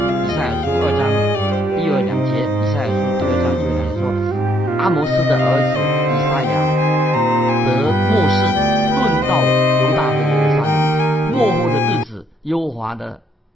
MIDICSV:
0, 0, Header, 1, 5, 480
1, 0, Start_track
1, 0, Key_signature, -3, "minor"
1, 0, Tempo, 711744
1, 910, Tempo, 733496
1, 1391, Time_signature, 4, 2, 24, 8
1, 3790, Tempo, 699301
1, 8107, End_track
2, 0, Start_track
2, 0, Title_t, "Violin"
2, 0, Program_c, 0, 40
2, 0, Note_on_c, 0, 74, 82
2, 62, Note_on_c, 0, 77, 78
2, 72, Note_off_c, 0, 74, 0
2, 191, Note_on_c, 0, 75, 70
2, 201, Note_off_c, 0, 77, 0
2, 305, Note_on_c, 0, 79, 79
2, 315, Note_off_c, 0, 75, 0
2, 423, Note_on_c, 0, 77, 88
2, 433, Note_off_c, 0, 79, 0
2, 551, Note_on_c, 0, 74, 74
2, 561, Note_off_c, 0, 77, 0
2, 669, Note_on_c, 0, 75, 79
2, 679, Note_off_c, 0, 74, 0
2, 906, Note_on_c, 0, 74, 83
2, 916, Note_off_c, 0, 75, 0
2, 1020, Note_off_c, 0, 74, 0
2, 1024, Note_on_c, 0, 72, 63
2, 1073, Note_off_c, 0, 72, 0
2, 1143, Note_on_c, 0, 71, 74
2, 1388, Note_on_c, 0, 72, 83
2, 1398, Note_off_c, 0, 71, 0
2, 3079, Note_off_c, 0, 72, 0
2, 3318, Note_on_c, 0, 75, 97
2, 3556, Note_on_c, 0, 77, 93
2, 3566, Note_off_c, 0, 75, 0
2, 3786, Note_on_c, 0, 75, 86
2, 3796, Note_off_c, 0, 77, 0
2, 4028, Note_off_c, 0, 75, 0
2, 4033, Note_on_c, 0, 77, 85
2, 4262, Note_on_c, 0, 79, 87
2, 4273, Note_off_c, 0, 77, 0
2, 4494, Note_off_c, 0, 79, 0
2, 4498, Note_on_c, 0, 80, 84
2, 4746, Note_on_c, 0, 82, 88
2, 4756, Note_off_c, 0, 80, 0
2, 4980, Note_on_c, 0, 80, 94
2, 4990, Note_off_c, 0, 82, 0
2, 5224, Note_off_c, 0, 80, 0
2, 5228, Note_on_c, 0, 79, 108
2, 6170, Note_off_c, 0, 79, 0
2, 6185, Note_on_c, 0, 75, 102
2, 7009, Note_off_c, 0, 75, 0
2, 7145, Note_on_c, 0, 79, 108
2, 7385, Note_on_c, 0, 80, 86
2, 7396, Note_off_c, 0, 79, 0
2, 7620, Note_off_c, 0, 80, 0
2, 7624, Note_on_c, 0, 79, 82
2, 7857, Note_off_c, 0, 79, 0
2, 7861, Note_on_c, 0, 80, 93
2, 8107, Note_off_c, 0, 80, 0
2, 8107, End_track
3, 0, Start_track
3, 0, Title_t, "Flute"
3, 0, Program_c, 1, 73
3, 0, Note_on_c, 1, 65, 77
3, 261, Note_off_c, 1, 65, 0
3, 432, Note_on_c, 1, 68, 68
3, 911, Note_on_c, 1, 67, 69
3, 921, Note_off_c, 1, 68, 0
3, 1391, Note_off_c, 1, 67, 0
3, 1404, Note_on_c, 1, 63, 61
3, 1825, Note_off_c, 1, 63, 0
3, 1889, Note_on_c, 1, 67, 65
3, 2132, Note_on_c, 1, 62, 73
3, 2142, Note_off_c, 1, 67, 0
3, 2377, Note_on_c, 1, 63, 54
3, 2386, Note_off_c, 1, 62, 0
3, 2615, Note_on_c, 1, 65, 60
3, 2625, Note_off_c, 1, 63, 0
3, 2849, Note_on_c, 1, 67, 65
3, 2859, Note_off_c, 1, 65, 0
3, 3086, Note_on_c, 1, 65, 67
3, 3096, Note_off_c, 1, 67, 0
3, 3325, Note_off_c, 1, 65, 0
3, 3331, Note_on_c, 1, 75, 77
3, 3797, Note_on_c, 1, 72, 75
3, 3807, Note_off_c, 1, 75, 0
3, 4267, Note_off_c, 1, 72, 0
3, 4271, Note_on_c, 1, 72, 85
3, 5045, Note_off_c, 1, 72, 0
3, 5233, Note_on_c, 1, 71, 77
3, 5701, Note_off_c, 1, 71, 0
3, 5705, Note_on_c, 1, 74, 75
3, 5943, Note_off_c, 1, 74, 0
3, 5949, Note_on_c, 1, 71, 78
3, 6173, Note_on_c, 1, 72, 73
3, 6183, Note_off_c, 1, 71, 0
3, 6655, Note_on_c, 1, 67, 70
3, 6665, Note_off_c, 1, 72, 0
3, 6898, Note_off_c, 1, 67, 0
3, 6902, Note_on_c, 1, 68, 74
3, 7134, Note_off_c, 1, 68, 0
3, 7138, Note_on_c, 1, 70, 77
3, 7624, Note_on_c, 1, 72, 78
3, 7634, Note_off_c, 1, 70, 0
3, 7938, Note_off_c, 1, 72, 0
3, 8107, End_track
4, 0, Start_track
4, 0, Title_t, "Pipe organ"
4, 0, Program_c, 2, 19
4, 0, Note_on_c, 2, 36, 49
4, 0, Note_on_c, 2, 60, 36
4, 0, Note_on_c, 2, 65, 38
4, 0, Note_on_c, 2, 68, 41
4, 164, Note_off_c, 2, 60, 0
4, 166, Note_off_c, 2, 36, 0
4, 194, Note_on_c, 2, 39, 44
4, 403, Note_off_c, 2, 65, 0
4, 405, Note_off_c, 2, 68, 0
4, 407, Note_off_c, 2, 39, 0
4, 435, Note_on_c, 2, 41, 57
4, 438, Note_on_c, 2, 62, 43
4, 440, Note_on_c, 2, 65, 42
4, 443, Note_on_c, 2, 68, 39
4, 648, Note_off_c, 2, 41, 0
4, 674, Note_on_c, 2, 44, 53
4, 888, Note_off_c, 2, 62, 0
4, 889, Note_off_c, 2, 65, 0
4, 890, Note_off_c, 2, 44, 0
4, 891, Note_off_c, 2, 68, 0
4, 916, Note_on_c, 2, 62, 45
4, 918, Note_on_c, 2, 43, 51
4, 921, Note_on_c, 2, 65, 39
4, 922, Note_on_c, 2, 67, 39
4, 1130, Note_off_c, 2, 43, 0
4, 1154, Note_on_c, 2, 55, 52
4, 1367, Note_off_c, 2, 62, 0
4, 1369, Note_off_c, 2, 55, 0
4, 1370, Note_off_c, 2, 65, 0
4, 1371, Note_off_c, 2, 67, 0
4, 1401, Note_on_c, 2, 48, 50
4, 1615, Note_off_c, 2, 48, 0
4, 1639, Note_on_c, 2, 44, 47
4, 1854, Note_off_c, 2, 44, 0
4, 1876, Note_on_c, 2, 60, 34
4, 1878, Note_on_c, 2, 43, 46
4, 1881, Note_on_c, 2, 63, 38
4, 1886, Note_on_c, 2, 67, 35
4, 2096, Note_off_c, 2, 43, 0
4, 2119, Note_on_c, 2, 41, 48
4, 2334, Note_off_c, 2, 60, 0
4, 2336, Note_off_c, 2, 41, 0
4, 2336, Note_off_c, 2, 63, 0
4, 2339, Note_off_c, 2, 67, 0
4, 2361, Note_on_c, 2, 39, 45
4, 2576, Note_off_c, 2, 39, 0
4, 2600, Note_on_c, 2, 43, 52
4, 2815, Note_off_c, 2, 43, 0
4, 2833, Note_on_c, 2, 60, 40
4, 2835, Note_on_c, 2, 44, 51
4, 2837, Note_on_c, 2, 63, 38
4, 2838, Note_on_c, 2, 67, 42
4, 3054, Note_off_c, 2, 44, 0
4, 3078, Note_on_c, 2, 46, 42
4, 3271, Note_off_c, 2, 60, 0
4, 3280, Note_off_c, 2, 63, 0
4, 3284, Note_on_c, 2, 60, 42
4, 3291, Note_off_c, 2, 67, 0
4, 3293, Note_on_c, 2, 63, 48
4, 3296, Note_off_c, 2, 46, 0
4, 3304, Note_on_c, 2, 67, 49
4, 3312, Note_on_c, 2, 48, 50
4, 3758, Note_off_c, 2, 48, 0
4, 3786, Note_on_c, 2, 50, 53
4, 4241, Note_off_c, 2, 50, 0
4, 4261, Note_on_c, 2, 51, 61
4, 4720, Note_off_c, 2, 51, 0
4, 4751, Note_on_c, 2, 46, 58
4, 5189, Note_off_c, 2, 60, 0
4, 5194, Note_off_c, 2, 63, 0
4, 5200, Note_off_c, 2, 67, 0
4, 5203, Note_on_c, 2, 59, 46
4, 5209, Note_off_c, 2, 46, 0
4, 5212, Note_on_c, 2, 65, 52
4, 5225, Note_on_c, 2, 67, 53
4, 5237, Note_on_c, 2, 43, 55
4, 5688, Note_off_c, 2, 43, 0
4, 5707, Note_on_c, 2, 38, 45
4, 6149, Note_off_c, 2, 59, 0
4, 6154, Note_off_c, 2, 65, 0
4, 6155, Note_on_c, 2, 60, 54
4, 6160, Note_off_c, 2, 67, 0
4, 6162, Note_off_c, 2, 38, 0
4, 6165, Note_on_c, 2, 63, 52
4, 6175, Note_on_c, 2, 67, 49
4, 6183, Note_on_c, 2, 48, 56
4, 6639, Note_off_c, 2, 48, 0
4, 6667, Note_on_c, 2, 50, 61
4, 7103, Note_off_c, 2, 60, 0
4, 7108, Note_off_c, 2, 63, 0
4, 7113, Note_off_c, 2, 67, 0
4, 7114, Note_on_c, 2, 58, 49
4, 7120, Note_off_c, 2, 50, 0
4, 7123, Note_on_c, 2, 63, 50
4, 7135, Note_on_c, 2, 67, 52
4, 7143, Note_on_c, 2, 51, 49
4, 7596, Note_off_c, 2, 51, 0
4, 7622, Note_on_c, 2, 46, 46
4, 8078, Note_off_c, 2, 46, 0
4, 8107, Note_off_c, 2, 58, 0
4, 8107, Note_off_c, 2, 63, 0
4, 8107, Note_off_c, 2, 67, 0
4, 8107, End_track
5, 0, Start_track
5, 0, Title_t, "Cello"
5, 0, Program_c, 3, 42
5, 0, Note_on_c, 3, 36, 54
5, 194, Note_on_c, 3, 39, 60
5, 204, Note_off_c, 3, 36, 0
5, 435, Note_on_c, 3, 41, 62
5, 445, Note_off_c, 3, 39, 0
5, 676, Note_on_c, 3, 44, 64
5, 686, Note_off_c, 3, 41, 0
5, 914, Note_off_c, 3, 44, 0
5, 920, Note_on_c, 3, 43, 57
5, 1149, Note_off_c, 3, 43, 0
5, 1153, Note_on_c, 3, 55, 59
5, 1388, Note_off_c, 3, 55, 0
5, 1396, Note_on_c, 3, 48, 56
5, 1631, Note_off_c, 3, 48, 0
5, 1641, Note_on_c, 3, 44, 60
5, 1875, Note_off_c, 3, 44, 0
5, 1885, Note_on_c, 3, 43, 60
5, 2118, Note_off_c, 3, 43, 0
5, 2131, Note_on_c, 3, 41, 59
5, 2366, Note_on_c, 3, 39, 59
5, 2376, Note_off_c, 3, 41, 0
5, 2602, Note_off_c, 3, 39, 0
5, 2605, Note_on_c, 3, 43, 57
5, 2837, Note_off_c, 3, 43, 0
5, 2845, Note_on_c, 3, 44, 56
5, 3079, Note_off_c, 3, 44, 0
5, 3088, Note_on_c, 3, 46, 50
5, 3321, Note_off_c, 3, 46, 0
5, 3329, Note_on_c, 3, 48, 60
5, 3767, Note_off_c, 3, 48, 0
5, 3792, Note_on_c, 3, 50, 71
5, 4263, Note_off_c, 3, 50, 0
5, 4275, Note_on_c, 3, 51, 72
5, 4757, Note_on_c, 3, 46, 78
5, 4767, Note_off_c, 3, 51, 0
5, 5237, Note_on_c, 3, 43, 71
5, 5247, Note_off_c, 3, 46, 0
5, 5712, Note_off_c, 3, 43, 0
5, 5716, Note_on_c, 3, 38, 59
5, 6184, Note_off_c, 3, 38, 0
5, 6197, Note_on_c, 3, 48, 71
5, 6673, Note_on_c, 3, 50, 79
5, 6683, Note_off_c, 3, 48, 0
5, 7147, Note_off_c, 3, 50, 0
5, 7151, Note_on_c, 3, 51, 70
5, 7618, Note_off_c, 3, 51, 0
5, 7629, Note_on_c, 3, 46, 67
5, 8099, Note_off_c, 3, 46, 0
5, 8107, End_track
0, 0, End_of_file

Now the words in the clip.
以赛亚书二章一二两节，以赛亚书第二章一二两节说：阿摩斯的儿子以赛亚得末世，论到犹大和耶路撒冷末后的日子，优华的